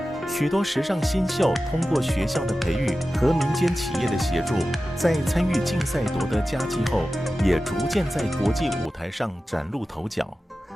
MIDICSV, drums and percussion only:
0, 0, Header, 1, 2, 480
1, 0, Start_track
1, 0, Key_signature, -4, "minor"
1, 0, Tempo, 530973
1, 925, Time_signature, 4, 2, 24, 8
1, 8004, End_track
2, 0, Start_track
2, 0, Title_t, "Drums"
2, 928, Note_on_c, 9, 36, 107
2, 932, Note_on_c, 9, 42, 30
2, 1019, Note_off_c, 9, 36, 0
2, 1023, Note_off_c, 9, 42, 0
2, 1171, Note_on_c, 9, 42, 74
2, 1261, Note_off_c, 9, 42, 0
2, 1288, Note_on_c, 9, 42, 43
2, 1378, Note_off_c, 9, 42, 0
2, 1407, Note_on_c, 9, 36, 102
2, 1411, Note_on_c, 9, 26, 102
2, 1411, Note_on_c, 9, 42, 34
2, 1498, Note_off_c, 9, 36, 0
2, 1501, Note_off_c, 9, 26, 0
2, 1501, Note_off_c, 9, 42, 0
2, 1650, Note_on_c, 9, 42, 74
2, 1740, Note_off_c, 9, 42, 0
2, 1768, Note_on_c, 9, 42, 40
2, 1858, Note_off_c, 9, 42, 0
2, 1887, Note_on_c, 9, 36, 98
2, 1888, Note_on_c, 9, 42, 32
2, 1978, Note_off_c, 9, 36, 0
2, 1979, Note_off_c, 9, 42, 0
2, 2128, Note_on_c, 9, 42, 73
2, 2219, Note_off_c, 9, 42, 0
2, 2250, Note_on_c, 9, 42, 42
2, 2340, Note_off_c, 9, 42, 0
2, 2367, Note_on_c, 9, 26, 95
2, 2367, Note_on_c, 9, 36, 107
2, 2367, Note_on_c, 9, 42, 31
2, 2457, Note_off_c, 9, 26, 0
2, 2457, Note_off_c, 9, 36, 0
2, 2457, Note_off_c, 9, 42, 0
2, 2606, Note_on_c, 9, 42, 78
2, 2696, Note_off_c, 9, 42, 0
2, 2724, Note_on_c, 9, 42, 42
2, 2815, Note_off_c, 9, 42, 0
2, 2845, Note_on_c, 9, 42, 33
2, 2846, Note_on_c, 9, 36, 109
2, 2935, Note_off_c, 9, 42, 0
2, 2936, Note_off_c, 9, 36, 0
2, 3087, Note_on_c, 9, 42, 80
2, 3177, Note_off_c, 9, 42, 0
2, 3208, Note_on_c, 9, 42, 45
2, 3298, Note_off_c, 9, 42, 0
2, 3325, Note_on_c, 9, 36, 104
2, 3326, Note_on_c, 9, 26, 101
2, 3326, Note_on_c, 9, 42, 35
2, 3416, Note_off_c, 9, 36, 0
2, 3417, Note_off_c, 9, 26, 0
2, 3417, Note_off_c, 9, 42, 0
2, 3570, Note_on_c, 9, 42, 79
2, 3660, Note_off_c, 9, 42, 0
2, 3689, Note_on_c, 9, 42, 40
2, 3780, Note_off_c, 9, 42, 0
2, 3805, Note_on_c, 9, 36, 104
2, 3808, Note_on_c, 9, 42, 31
2, 3895, Note_off_c, 9, 36, 0
2, 3898, Note_off_c, 9, 42, 0
2, 4042, Note_on_c, 9, 42, 76
2, 4133, Note_off_c, 9, 42, 0
2, 4164, Note_on_c, 9, 42, 43
2, 4254, Note_off_c, 9, 42, 0
2, 4285, Note_on_c, 9, 26, 98
2, 4285, Note_on_c, 9, 36, 113
2, 4285, Note_on_c, 9, 42, 34
2, 4375, Note_off_c, 9, 26, 0
2, 4375, Note_off_c, 9, 36, 0
2, 4375, Note_off_c, 9, 42, 0
2, 4524, Note_on_c, 9, 42, 83
2, 4614, Note_off_c, 9, 42, 0
2, 4650, Note_on_c, 9, 42, 43
2, 4740, Note_off_c, 9, 42, 0
2, 4764, Note_on_c, 9, 36, 107
2, 4774, Note_on_c, 9, 42, 33
2, 4854, Note_off_c, 9, 36, 0
2, 4865, Note_off_c, 9, 42, 0
2, 5011, Note_on_c, 9, 42, 84
2, 5101, Note_off_c, 9, 42, 0
2, 5131, Note_on_c, 9, 42, 43
2, 5222, Note_off_c, 9, 42, 0
2, 5244, Note_on_c, 9, 36, 106
2, 5254, Note_on_c, 9, 26, 108
2, 5254, Note_on_c, 9, 42, 34
2, 5335, Note_off_c, 9, 36, 0
2, 5344, Note_off_c, 9, 26, 0
2, 5344, Note_off_c, 9, 42, 0
2, 5494, Note_on_c, 9, 42, 74
2, 5585, Note_off_c, 9, 42, 0
2, 5610, Note_on_c, 9, 42, 43
2, 5701, Note_off_c, 9, 42, 0
2, 5724, Note_on_c, 9, 36, 111
2, 5727, Note_on_c, 9, 42, 33
2, 5814, Note_off_c, 9, 36, 0
2, 5817, Note_off_c, 9, 42, 0
2, 5968, Note_on_c, 9, 42, 79
2, 6059, Note_off_c, 9, 42, 0
2, 6087, Note_on_c, 9, 42, 43
2, 6177, Note_off_c, 9, 42, 0
2, 6203, Note_on_c, 9, 36, 108
2, 6207, Note_on_c, 9, 26, 96
2, 6207, Note_on_c, 9, 42, 32
2, 6294, Note_off_c, 9, 36, 0
2, 6297, Note_off_c, 9, 26, 0
2, 6297, Note_off_c, 9, 42, 0
2, 6448, Note_on_c, 9, 42, 80
2, 6539, Note_off_c, 9, 42, 0
2, 6566, Note_on_c, 9, 42, 42
2, 6657, Note_off_c, 9, 42, 0
2, 6683, Note_on_c, 9, 36, 106
2, 6688, Note_on_c, 9, 42, 33
2, 6773, Note_off_c, 9, 36, 0
2, 6779, Note_off_c, 9, 42, 0
2, 6927, Note_on_c, 9, 42, 77
2, 7018, Note_off_c, 9, 42, 0
2, 7048, Note_on_c, 9, 42, 43
2, 7139, Note_off_c, 9, 42, 0
2, 7165, Note_on_c, 9, 36, 98
2, 7171, Note_on_c, 9, 26, 100
2, 7171, Note_on_c, 9, 42, 33
2, 7255, Note_off_c, 9, 36, 0
2, 7261, Note_off_c, 9, 26, 0
2, 7261, Note_off_c, 9, 42, 0
2, 7403, Note_on_c, 9, 42, 76
2, 7494, Note_off_c, 9, 42, 0
2, 7526, Note_on_c, 9, 42, 40
2, 7616, Note_off_c, 9, 42, 0
2, 7644, Note_on_c, 9, 42, 33
2, 7646, Note_on_c, 9, 36, 107
2, 7735, Note_off_c, 9, 42, 0
2, 7736, Note_off_c, 9, 36, 0
2, 7883, Note_on_c, 9, 42, 77
2, 7974, Note_off_c, 9, 42, 0
2, 8004, End_track
0, 0, End_of_file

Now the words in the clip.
许多时尚新秀通过学校的培育和民间企业的协助，在参与竞赛夺得佳绩后，也逐渐在国际舞台上崭露头角。